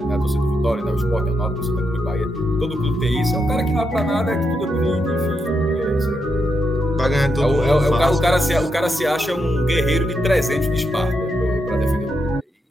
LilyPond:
<<
  \new Staff \with { instrumentName = "Pipe organ" } { \time 4/4 \key gis \minor \tempo 4 = 77 << { r1 | fis''4 e''8 cis''8 b'8 cis''8 dis''8 b'16 ais'16 | b'2.~ b'8 r8 | gis'16 b'16 cis''8 dis''16 e''16 dis''8 cis''16 e''16 dis''8 cis''8 b'8 | } \\ { cis'16 eis'16 fis'8 gis'16 ais'16 gis'8 fis'16 ais'16 gis'8 fis'8 eis'8 | dis'4 cis'8 e'8 fis'8 gis'8 g'4 | gis'8 fis'16 e'16 dis'16 cis'16 dis'16 e'16 fis'16 e'16 dis'16 cis'16 dis'16 e'16 fis'16 gis'16 | r4 fis'2 e'8 dis'16 cis'16 | } >> }
  \new Staff \with { instrumentName = "Pipe organ" } { \clef bass \time 4/4 \key gis \minor <cis, cis>4 <b,, b,>4 <ais,, ais,>4 <gis,, gis,>8 <ais,, ais,>16 <b,, b,>16 | <ais,, ais,>16 <cis, cis>16 <dis, dis>8 <e, e>16 <fis, fis>16 <e, e>8 <dis, dis>16 <fis, fis>16 <e, e>8 <dis, dis>8 <cis, cis>8 | <gis,, gis,>2.~ <gis,, gis,>8 r8 | <b,, b,>4 <ais,, ais,>8 <gis,, gis,>8 <ais,, ais,>8 <b,, b,>8 <cis, cis>8 <fis,, fis,>8 | }
>>